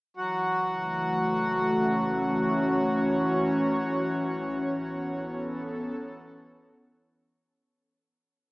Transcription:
0.17 analog synth bass F#1, analog synth pad E3, harmonium F#3 F#4
0.63 analog synth pad F#4
0.81 analog synth pad A3
1.72 analog synth pad C#4
1.78 analog synth pad C#5
3.77 analog synth bass A1
4.82 analog synth pad B3
5.08 analog synth pad A4

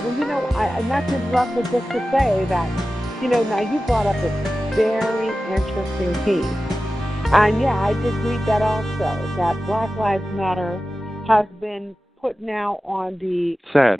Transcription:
Already playing: overdriven electric guitar G3 C4, steel-string acoustic guitar G3 C4 D#4, grand piano D#4 G4 C5 D#5, tonewheel organ C5 G5 D#6
0.00 steel-string acoustic guitar G4
0.10 overdriven electric guitar G3 C4 G4
0.22 overdriven electric guitar D#3 G3, electric slide guitar C5
0.26 overdriven electric guitar C4 G4
0.38 overdriven electric guitar G3 C4 G4, tambourine
0.50 fingered electric bass F2, overdriven electric guitar F2 C3 F3 A#3, grand piano F4 A#4 C5 F5, tonewheel organ A#4 F5 C6, steel-string acoustic guitar A#4, kick, crash, tambourine
0.54 overdriven electric guitar C4 F4
0.76 electric slide guitar A#4, ride
0.80 overdriven electric guitar F3 A#3 C4 F4, tambourine
0.94 overdriven electric guitar A#3 C4 F4, electric slide guitar D#5, tambourine
0.98 overdriven electric guitar F3
1.06 overdriven electric guitar F2 C3 F3 A#3 C4 F4, grand piano F4 A#4 C5 F5, snare, ride, tambourine
1.10 steel-string acoustic guitar A#4
1.34 overdriven electric guitar F3 A#3, steel-string acoustic guitar A#4, electric slide guitar F5, tambourine
1.38 overdriven electric guitar C4 F4
1.51 overdriven electric guitar F3 A#3 C4 F4
1.62 steel-string acoustic guitar F3 C4 F4 A#4, grand piano F4 A#4 C5 F5, snare, ride
1.78 overdriven electric guitar F3 A#3 C4 F4, tambourine
1.91 overdriven electric guitar F3 A#3 C4 F4, electric slide guitar G5
2.06 overdriven electric guitar F3 A#3 C4 F4
2.19 fingered electric bass A#1, overdriven electric guitar A#2 D3 A#3 D4 F4, steel-string acoustic guitar F3 G4, grand piano F4 G4 A#4 D5, tonewheel organ G5 D6, kick, ride, tambourine
2.32 electric slide guitar F5
2.48 overdriven electric guitar D3 A#3 D4 F4, harmonica G4, ride, tambourine
2.61 overdriven electric guitar A#3 D4 F4, harmonica F4, tambourine
2.74 overdriven electric guitar A#2 D3 A#3, steel-string acoustic guitar F3, grand piano F4 G4 A#4 D5, harmonica G4, snare, ride, tambourine
2.79 overdriven electric guitar D4 F4, steel-string acoustic guitar G4
3.03 overdriven electric guitar D3, harmonica F4, tambourine
3.07 overdriven electric guitar A#3 D4 F4
3.20 overdriven electric guitar A#3 D4 F4
3.31 steel-string acoustic guitar F3 A#3, grand piano F4 G4 A#4 D5, snare, ride
3.36 steel-string acoustic guitar D4 G4
3.46 overdriven electric guitar A#3 D4 F4, tambourine
3.58 overdriven electric guitar D3 A#3 D4, steel-string acoustic guitar G4, electric slide guitar G5
3.63 steel-string acoustic guitar F3, overdriven electric guitar F4
3.75 overdriven electric guitar A#3 D4 F4
3.88 fingered electric bass G1, overdriven electric guitar G2 D3 G3, grand piano D4 G4 A#4 D5, electric slide guitar F5, tonewheel organ D6, kick, tambourine, crash
3.92 overdriven electric guitar A#3 D4 G4
4.14 overdriven electric guitar G3, electric slide guitar D#5, ride, tambourine
4.18 overdriven electric guitar A#3 D4 G4
4.30 overdriven electric guitar A#3 D4 G4, tambourine
4.34 overdriven electric guitar G3
4.44 overdriven electric guitar G2 D3 G3 A#3, grand piano D4 G4 A#4 D5, electric slide guitar D5, snare, ride, tambourine
4.48 overdriven electric guitar D4 G4
4.72 overdriven electric guitar G3 A#3 D4, electric slide guitar C5, tambourine
4.76 overdriven electric guitar G4
4.87 overdriven electric guitar G3 A#3 D4 G4
5.00 steel-string acoustic guitar G3 A#3 D4 G4, grand piano D4 G4 A#4 D5, electric slide guitar A#4, snare, ride
5.16 overdriven electric guitar G3 A#3 D4 G4
5.29 overdriven electric guitar G3 A#3 D4, electric slide guitar C5
5.34 overdriven electric guitar G4
5.44 overdriven electric guitar G3 A#3 D4 G4
5.56 fingered electric bass C2, overdriven electric guitar C3 G3, grand piano D#4 G4 C5 D#5, tonewheel organ C5 D#6, kick, ride, tambourine
5.60 overdriven electric guitar C4 D#4 G4
5.85 overdriven electric guitar G3 C4 D#4 G4, ride
5.99 overdriven electric guitar C4 D#4 G4, tambourine
6.12 overdriven electric guitar C3 G3 C4 D#4 G4, grand piano D#4 G4 C5 D#5, harmonica G5, snare, ride, tambourine
6.27 harmonica F5
6.40 fingered electric bass A#1, overdriven electric guitar G3 C4 D#4, harmonica C5, tambourine
6.45 overdriven electric guitar G4
6.55 overdriven electric guitar C4 D#4 G4, harmonica F5
6.69 fingered electric bass A1, steel-string acoustic guitar G3 C4, grand piano D#4 G4 C5 D#5, harmonica A#4, snare, ride, tambourine
6.73 steel-string acoustic guitar D#4 G4
6.84 overdriven electric guitar C4 D#4 G4
6.98 fingered electric bass G1, overdriven electric guitar G3 C4 D#4 G4, harmonica G4
7.11 overdriven electric guitar C4 D#4 G4
7.24 fingered electric bass G1, overdriven electric guitar G2 D3 G3 A#3 D4, grand piano G4 A#4, harmonica G4, electric slide guitar A#4, tonewheel organ A#4, kick, crash, tambourine
7.28 tonewheel organ G3 D4, steel-string acoustic guitar G3, overdriven electric guitar A#4, grand piano D5
7.33 steel-string acoustic guitar A#3 D4
7.39 steel-string acoustic guitar G4

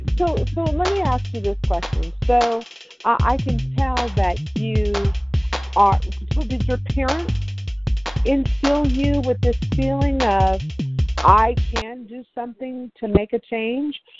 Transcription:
0.08 808-style bass G1, kick, closed hi-hat
0.18 closed hi-hat
0.27 808-style bass B1, closed hi-hat
0.37 808-style bass G2, kick, closed hi-hat
0.47 closed hi-hat
0.66 808-style bass D2, kick, closed hi-hat
0.86 clap, closed hi-hat
0.96 closed hi-hat
1.05 808-style bass G2, kick, closed hi-hat
1.12 closed hi-hat
1.18 closed hi-hat
1.25 closed hi-hat
1.35 closed hi-hat
1.44 808-style bass G1, closed hi-hat
1.64 808-style bass G1, kick, closed hi-hat
1.74 closed hi-hat
1.83 808-style bass F1, clap, closed hi-hat
1.93 808-style bass G1, kick, closed hi-hat
2.03 closed hi-hat
2.22 808-style bass G1, kick, open hi-hat
2.42 clap, closed hi-hat
2.52 closed hi-hat
2.61 closed hi-hat
2.66 closed hi-hat
2.71 closed hi-hat
2.76 closed hi-hat
2.81 closed hi-hat
2.91 closed hi-hat
3.00 closed hi-hat
3.20 808-style bass C2, kick, closed hi-hat
3.29 closed hi-hat
3.39 808-style bass G2, closed hi-hat
3.49 808-style bass C3, kick, closed hi-hat
3.59 closed hi-hat
3.78 808-style bass C2, kick, closed hi-hat
3.98 clap, closed hi-hat
4.08 closed hi-hat
4.17 808-style bass C2, kick, closed hi-hat
4.24 closed hi-hat
4.30 closed hi-hat
4.36 808-style bass D#3, closed hi-hat
4.46 808-style bass C2, closed hi-hat
4.56 808-style bass C3, closed hi-hat
4.75 808-style bass C2, kick, closed hi-hat
4.85 closed hi-hat
4.95 clap, closed hi-hat
5.05 808-style bass C2, kick, closed hi-hat
5.15 closed hi-hat
5.34 808-style bass C2, kick, open hi-hat
5.53 clap, closed hi-hat
5.63 closed hi-hat
5.73 closed hi-hat
5.79 closed hi-hat
5.86 closed hi-hat
5.92 808-style bass C2, kick, closed hi-hat
6.02 closed hi-hat
6.12 closed hi-hat
6.31 808-style bass G1, kick, closed hi-hat
6.41 closed hi-hat
6.50 808-style bass B1, closed hi-hat
6.60 808-style bass G2, kick, closed hi-hat
6.70 closed hi-hat
6.90 808-style bass D2, kick, closed hi-hat
7.09 clap, closed hi-hat
7.19 closed hi-hat
7.29 808-style bass G2, kick, closed hi-hat
7.35 closed hi-hat
7.42 closed hi-hat
7.48 closed hi-hat
7.58 closed hi-hat
7.68 808-style bass G1, closed hi-hat
7.87 808-style bass G1, kick, closed hi-hat
7.97 closed hi-hat
8.06 808-style bass F1, clap, closed hi-hat
8.16 808-style bass G1, kick, closed hi-hat
8.26 closed hi-hat
8.46 808-style bass G1, kick, open hi-hat
8.65 clap, closed hi-hat
8.75 closed hi-hat
8.84 808-style bass G1, kick, closed hi-hat
8.89 closed hi-hat
8.94 closed hi-hat
8.99 closed hi-hat
9.04 808-style bass G2, kick, closed hi-hat
9.14 closed hi-hat
9.23 closed hi-hat
9.43 808-style bass C2, kick, closed hi-hat
9.53 closed hi-hat
9.62 808-style bass G2, closed hi-hat
9.72 808-style bass C3, kick, closed hi-hat
9.82 closed hi-hat
10.01 808-style bass C2, kick, closed hi-hat
10.21 clap, closed hi-hat
10.31 closed hi-hat
10.40 808-style bass C2, kick, closed hi-hat
10.47 closed hi-hat
10.53 closed hi-hat
10.60 808-style bass D#3, closed hi-hat
10.70 808-style bass C2, closed hi-hat
10.79 808-style bass C3, closed hi-hat
10.99 808-style bass C2, kick, closed hi-hat
11.09 closed hi-hat
11.18 clap, closed hi-hat
11.28 808-style bass C2, kick, closed hi-hat
11.38 closed hi-hat
11.57 808-style bass C2, kick, open hi-hat
11.77 clap, closed hi-hat

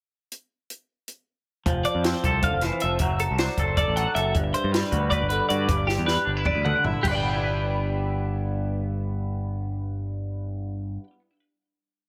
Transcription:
0.32 closed hi-hat
0.70 closed hi-hat
1.08 closed hi-hat
1.66 picked electric bass F1, clean electric guitar F3, kick, closed hi-hat
1.85 clean electric guitar D5, closed hi-hat
1.95 picked electric bass F2
2.04 clean electric guitar C4 C5, snare, closed hi-hat
2.24 picked electric bass C2, clean electric guitar A4, kick, closed hi-hat
2.42 clean electric guitar D3 F5, kick, closed hi-hat
2.53 picked electric bass F1
2.61 clean electric guitar E3 C5, snare, closed hi-hat
2.80 picked electric bass F1, clean electric guitar F3 E5, closed hi-hat
2.99 picked electric bass F#1, clean electric guitar F#3, kick, closed hi-hat
3.19 clean electric guitar A4, closed hi-hat
3.31 picked electric bass C2
3.38 clean electric guitar D4 C5, snare, closed hi-hat
3.57 picked electric bass F#1, clean electric guitar A4, kick, closed hi-hat
3.77 clean electric guitar A4 D5, kick, closed hi-hat
3.88 picked electric bass A1
3.96 clean electric guitar F#3 F#5, closed hi-hat
4.15 picked electric bass F#1, clean electric guitar A4 E5, closed hi-hat
4.35 picked electric bass G1, clean electric guitar G2, kick, closed hi-hat
4.54 clean electric guitar C5, closed hi-hat
4.64 picked electric bass G2
4.72 clean electric guitar G3 B4, snare, closed hi-hat
4.92 picked electric bass D2, clean electric guitar F#4, kick, closed hi-hat
5.10 clean electric guitar B4 D5, kick, closed hi-hat
5.22 picked electric bass G1
5.29 clean electric guitar D3 B4, closed hi-hat
5.49 picked electric bass G2, clean electric guitar F#4 D5, closed hi-hat
5.68 picked electric bass G1, clean electric guitar G2, kick, closed hi-hat
5.87 clean electric guitar G4, snare
5.98 picked electric bass E2
6.06 clean electric guitar G3 B4, snare
6.25 picked electric bass G1, clean electric guitar D4
6.37 clean electric guitar E4
6.45 clean electric guitar B4 D5, kick, mid tom
6.55 picked electric bass D2
6.64 clean electric guitar D3 F#5, mid tom
6.84 picked electric bass G1, clean electric guitar E4 E5, floor tom
7.03 picked electric bass G1, clean electric guitar G2 G4, kick, floor tom, crash
7.08 clean electric guitar B4 D5
7.14 clean electric guitar G3 G5
7.23 clean electric guitar B3
7.34 clean electric guitar E4
7.43 clean electric guitar B4

